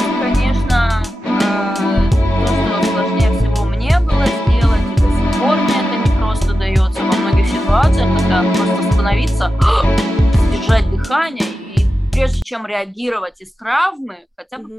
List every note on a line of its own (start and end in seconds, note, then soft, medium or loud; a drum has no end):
0.00 1.07 G3 loud
0.00 1.07 B3 loud
0.00 1.08 D4 loud
0.00 1.08 E4 loud
0.34 0.66 F#1 medium
0.34 closed hi-hat medium
0.69 1.02 E1 medium
0.69 closed hi-hat loud
0.90 closed hi-hat soft
1.04 closed hi-hat medium
1.24 1.72 G3 medium
1.24 1.72 B3 medium
1.24 1.72 D4 medium
1.24 1.72 E4 loud
1.40 cross-stick medium
1.40 snare loud
1.40 closed hi-hat medium
1.76 2.10 G3 medium
1.76 2.10 B3 medium
1.76 2.10 D4 medium
1.76 2.10 E4 medium
1.76 closed hi-hat medium
1.97 2.11 E1 medium
2.11 2.64 F#1 loud
2.11 3.92 F#3 loud
2.11 3.93 A3 loud
2.11 3.93 C#4 loud
2.11 3.93 E4 loud
2.11 kick loud
2.11 closed hi-hat medium
2.47 closed hi-hat medium
2.83 cross-stick medium
2.83 snare loud
2.83 closed hi-hat loud
3.20 kick medium
3.20 closed hi-hat medium
3.40 4.07 A1 medium
3.56 closed hi-hat loud
3.90 kick medium
3.90 closed hi-hat medium
4.11 4.25 F#1 medium
4.11 4.58 F#3 medium
4.11 4.58 A3 medium
4.11 4.58 C#4 loud
4.11 4.58 E4 loud
4.26 cross-stick medium
4.26 snare loud
4.26 closed hi-hat medium
4.47 kick medium
4.61 4.82 E1 medium
4.61 4.95 G3 medium
4.61 4.95 B3 medium
4.61 4.95 D4 medium
4.61 4.96 E4 medium
4.61 kick medium
4.61 open hi-hat medium
4.97 5.30 E1 loud
4.97 6.79 G3 loud
4.97 6.79 B3 loud
4.97 6.79 D4 loud
4.97 6.79 E4 loud
4.97 kick loud
4.97 closed hi-hat medium
5.33 closed hi-hat medium
5.68 cross-stick medium
5.68 snare loud
5.68 closed hi-hat loud
6.06 6.38 F#1 medium
6.06 kick loud
6.06 closed hi-hat medium
6.41 6.73 E1 medium
6.41 closed hi-hat loud
6.76 kick medium
6.76 closed hi-hat medium
6.96 7.43 G3 loud
6.96 7.43 B3 medium
6.96 7.44 D4 medium
6.96 7.44 E4 loud
7.12 cross-stick medium
7.12 snare loud
7.12 closed hi-hat medium
7.33 kick loud
7.47 7.82 G3 medium
7.47 7.82 B3 medium
7.47 7.82 D4 medium
7.47 7.82 E4 medium
7.47 open hi-hat medium
7.69 7.82 E1 medium
7.83 8.36 F#1 loud
7.83 9.64 F#3 loud
7.83 9.64 A3 loud
7.83 9.64 C#4 loud
7.83 9.65 E4 loud
7.83 kick loud
7.83 closed hi-hat medium
8.19 closed hi-hat medium
8.54 cross-stick medium
8.54 snare loud
8.54 closed hi-hat loud
8.91 kick loud
8.91 closed hi-hat medium
9.12 9.79 A1 medium
9.27 closed hi-hat loud
9.61 kick medium
9.61 closed hi-hat medium
9.82 9.97 F#1 medium
9.82 10.29 F#3 medium
9.82 10.29 A3 medium
9.82 10.30 C#4 loud
9.82 10.30 E4 loud
9.98 cross-stick medium
9.98 snare loud
9.98 closed hi-hat medium
10.19 kick loud
10.33 10.53 E1 medium
10.33 10.67 G3 medium
10.33 10.67 B3 medium
10.33 10.67 D4 medium
10.33 10.67 E4 medium
10.33 kick medium
10.33 open hi-hat medium
10.69 11.02 E1 loud
10.69 kick loud
10.69 closed hi-hat medium
11.04 closed hi-hat medium
11.40 cross-stick medium
11.40 snare loud
11.40 closed hi-hat loud
11.77 12.09 F#1 medium
11.77 kick medium
11.77 closed hi-hat medium
12.12 12.42 E1 medium
12.12 closed hi-hat loud
12.33 closed hi-hat soft